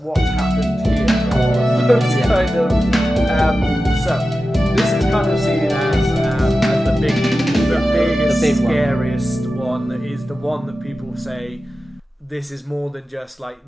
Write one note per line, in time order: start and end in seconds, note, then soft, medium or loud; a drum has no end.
0.16 0.64 B1 loud
0.16 1.07 D3 medium
0.16 3.81 B3 medium
0.16 3.81 A4 medium
0.16 3.81 D5 medium
0.16 0.59 F#5 loud
0.16 0.35 F#5 loud
0.16 kick loud
0.16 closed hi-hat medium
0.27 closed hi-hat medium
0.39 1.54 F#3 medium
0.39 0.58 E5 medium
0.39 closed hi-hat medium
0.51 closed hi-hat medium
0.62 0.84 D2 loud
0.62 1.05 E5 medium
0.62 closed hi-hat medium
0.85 1.29 B1 loud
0.85 2.01 A3 loud
0.85 1.04 D5 medium
0.85 kick medium
0.85 closed hi-hat medium
0.97 closed hi-hat medium
1.08 1.99 D3 medium
1.08 1.97 D5 loud
1.08 1.28 E5 medium
1.08 snare loud
1.08 clap medium
1.08 closed hi-hat medium
1.20 closed hi-hat medium
1.31 2.20 B2 loud
1.31 1.50 F#5 medium
1.31 kick medium
1.31 closed hi-hat medium
1.42 closed hi-hat medium
1.54 1.98 E5 medium
1.54 closed hi-hat medium
1.77 2.93 D4 medium
2.00 2.92 D3 medium
2.00 2.20 D5 loud
2.00 2.44 F#5 loud
2.00 closed hi-hat medium
2.12 closed hi-hat medium
2.23 2.46 B1 loud
2.23 3.39 F#3 medium
2.23 2.43 F#5 medium
2.23 kick loud
2.23 closed hi-hat medium
2.35 closed hi-hat medium
2.47 2.90 E5 medium
2.47 closed hi-hat medium
2.70 3.14 B1 loud
2.70 3.85 A3 loud
2.70 2.89 E5 medium
2.70 kick loud
2.70 closed hi-hat medium
2.81 closed hi-hat medium
2.93 3.84 D3 medium
2.93 3.36 D5 medium
2.93 3.12 F#5 medium
2.93 snare loud
2.93 clap medium
2.93 closed hi-hat medium
3.05 closed hi-hat medium
3.16 3.38 B1 loud
3.16 3.59 G5 medium
3.16 kick medium
3.16 closed hi-hat medium
3.27 closed hi-hat medium
3.39 3.61 B1 loud
3.39 kick loud
3.39 closed hi-hat medium
3.62 3.84 A1 loud
3.62 3.85 D4 medium
3.62 3.81 F#5 medium
3.62 kick medium
3.85 4.52 E1 loud
3.85 4.77 D3 medium
3.85 7.51 E3 medium
3.85 7.51 D4 medium
3.85 7.51 G4 medium
3.85 4.04 F#5 medium
3.85 4.29 F#5 loud
3.85 kick loud
3.85 closed hi-hat medium
3.97 closed hi-hat medium
4.08 5.23 E3 medium
4.08 4.28 E5 medium
4.08 closed hi-hat medium
4.20 closed hi-hat medium
4.31 4.75 E5 medium
4.31 closed hi-hat medium
4.54 4.99 E1 loud
4.54 5.70 G3 loud
4.54 4.74 D5 medium
4.54 kick loud
4.54 closed hi-hat medium
4.66 closed hi-hat medium
4.77 5.69 D3 medium
4.77 5.66 D5 medium
4.77 4.97 E5 medium
4.77 snare loud
4.77 clap medium
4.77 closed hi-hat medium
4.89 closed hi-hat medium
5.00 5.89 E1 loud
5.00 5.20 F#5 medium
5.00 kick medium
5.00 closed hi-hat medium
5.12 closed hi-hat medium
5.24 5.67 E5 medium
5.24 closed hi-hat medium
5.47 6.62 D4 medium
5.70 6.61 D3 medium
5.70 5.89 D5 loud
5.70 6.13 F#5 loud
5.70 closed hi-hat medium
5.81 closed hi-hat medium
5.93 6.37 E1 loud
5.93 7.08 E3 medium
5.93 6.12 F#5 medium
5.93 kick loud
5.93 closed hi-hat medium
6.05 closed hi-hat medium
6.16 7.04 E5 loud
6.16 closed hi-hat medium
6.24 closed hi-hat medium
6.31 closed hi-hat soft
6.39 6.83 E1 loud
6.39 7.54 G3 loud
6.39 7.04 E5 medium
6.39 kick loud
6.39 open hi-hat medium
6.51 closed hi-hat medium
6.62 7.47 D3 medium
6.62 snare loud
6.62 clap medium
6.62 closed hi-hat medium
6.74 closed hi-hat medium
6.85 7.52 E1 loud
6.85 kick medium
6.85 closed hi-hat medium
6.96 closed hi-hat medium
7.08 7.28 D5 medium
7.08 snare medium
7.08 closed hi-hat medium
7.16 snare medium
7.24 snare medium
7.31 7.54 D4 medium
7.31 snare medium
7.39 snare loud
7.47 11.00 D3 medium
7.47 snare loud
7.52 9.35 B1 loud
7.52 11.06 B2 medium
7.52 11.04 F#3 medium
7.52 11.06 A3 medium
7.52 8.89 D5 loud
7.52 11.06 D5 medium
7.52 snare loud
7.52 open hi-hat medium
7.56 11.08 A3 medium
7.60 11.12 B3 loud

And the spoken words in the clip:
What happened here of all of those Yeah. kind of. Um, so this is kind of seen as um, as the biggie, Yeah, the biggest, the big one. scariest one. that is the one that people say this is more than just like.